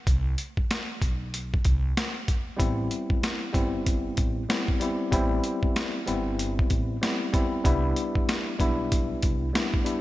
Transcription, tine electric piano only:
2.57 G3 B3 C4 E4
3.52 G3 B3 C4 E4
4.49 G3 B3 C4 E4
4.80 G3 B3 C4 E4
5.11 G3 B3 C4 E4
6.06 G3 B3 C4 E4
7.01 G3 B3 C4 E4
7.32 G3 B3 C4 E4
7.64 G3 B3 D4 E4
8.58 G3 B3 D4 E4
9.53 G3 B3 D4 E4
9.84 G3 B3 D4 E4

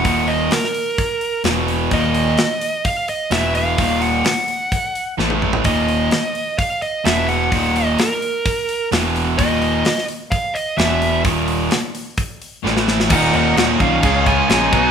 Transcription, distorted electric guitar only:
0.05 D#2 A#2 D#3
1.44 E2 B2 E3
1.91 D#2 A#2 D#3
3.31 E2 B2 E3
3.78 D#2 A#2 D#3
5.18 A2 E3 A3
5.64 D#2 A#2 D#3
7.04 E2 B2 E3
7.51 D#2 A#2 D#3
8.92 E2 B2 E3
9.38 D#2 A#2 D#3
10.78 E2 B2 E3
11.25 D#2 A#2 D#3
12.64 A2 E3 A3
13.10 D#2 A#2 D#3
13.34 D#2 A#2 D#3
13.58 D#2 A#2 D#3
13.80 D#2 A#2 D#3
14.03 C#3 G#3 C#4
14.26 C#3 G#3 C#4
14.49 C#3 G#3 C#4
14.72 B2 F#3 B3

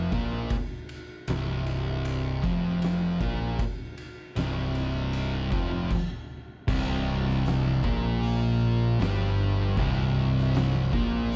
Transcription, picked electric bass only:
0.12 A#1
1.28 C1
2.44 F1
3.21 A#1
4.36 C1
5.52 F1
6.68 C1
7.84 A#1
9.00 G1
9.77 C1
10.93 A#1

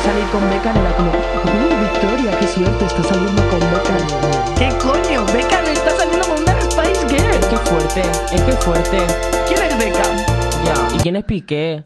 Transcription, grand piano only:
0.04 F4 G4 A#4 D5
0.42 F4 G4 A#4 D5
0.75 F4 A4 C5 E5
1.13 F4 A4 C5 E5
1.47 F4 A4 C5 E5
1.71 F4 A4 C5 E5
1.95 F4 A4 C5 E5
2.32 F4 A4 C5 E5
2.66 F4 A4 A#4 D5
3.04 F4 A4 A#4 D5
3.37 F4 G4 A#4 D5
3.61 F4 G4 A#4 D5
3.85 F4 G4 A#4 D5
4.23 F4 G4 A#4 D5
4.56 F4 A4 C5 E5
4.94 F4 A4 C5 E5
5.28 F4 A4 C5 E5
5.52 F4 A4 C5 E5
5.75 F4 A4 C5 E5
6.13 F4 A4 C5 E5
6.47 F4 A4 A#4 D5
6.85 F4 A4 A#4 D5
7.18 F4 G4 A#4 D5
7.42 F4 G4 A#4 D5
7.66 F4 G4 A#4 D5
8.04 F4 G4 A#4 D5
8.37 F4 A4 C5 E5
8.75 F4 A4 C5 E5
9.09 F4 A4 C5 E5
9.33 F4 A4 C5 E5
9.56 F4 A4 C5 E5
9.94 F4 A4 C5 E5
10.28 F4 A4 A#4 D5
10.66 F4 A4 A#4 D5
10.99 F4 G4 A#4 D5

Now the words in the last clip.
salir con Beckham, era como, ¡Uh, Victoria, qué suerte, está saliendo con Beckham! ¿Qué coño? Beckham está saliendo con una Spice Girl. Es que fuerte, es que fuerte. ¿Quién es Beckham? Ya, ¿y quién es Piqué?